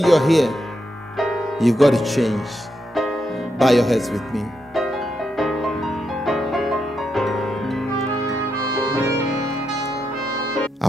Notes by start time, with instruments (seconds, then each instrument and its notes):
0.03 upright piano G#1 G#2 G4 G#4 A#4 C5
1.17 upright piano G4 G#4 A#4 D#5
1.80 upright piano A#1 A#2 D#4 G#4 C5 C#5
2.95 upright piano D#4 G#4 C5 D#5
3.59 upright piano C#2 C#3 F4 G4 C5 D#5
4.74 upright piano F4 G4 C5 D#5
4.93 upright piano C5 G#5
5.19 upright piano G4 D#5
5.37 upright piano D#2 D#3 D#4 G#4 C5 D#5
5.64 upright piano D#5 C6
5.83 upright piano A#5
6.09 upright piano C5 G#5
6.26 upright piano D#2 D#3 F4 G#4 C#5 D#5
6.52 upright piano F4 G4 C#5 F5
6.58 upright piano G#4
6.71 upright piano D#5 C6
6.98 upright piano C#5 A#5
7.14 upright piano G#1 G#2 G4 G#4 A#4 C5
7.88 horn section G4
8.05 horn section C4 D#4 G#4
8.50 horn section D#4 G4 C5
8.75 upright piano G4 G#4 A#4 C5
8.93 upright piano A#1 A#2 C#3 D#4 G#4 C5, horn section C#4 D#4 A#4
9.21 horn section C4 C#4 G#4
9.66 horn section C4 C#4 G#4
10.10 horn section D#4 G#4 C5
10.54 upright piano C#4 D#4 G#4 C5, horn section A#4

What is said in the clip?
you're here, you've got to change. Bow your heads with me. I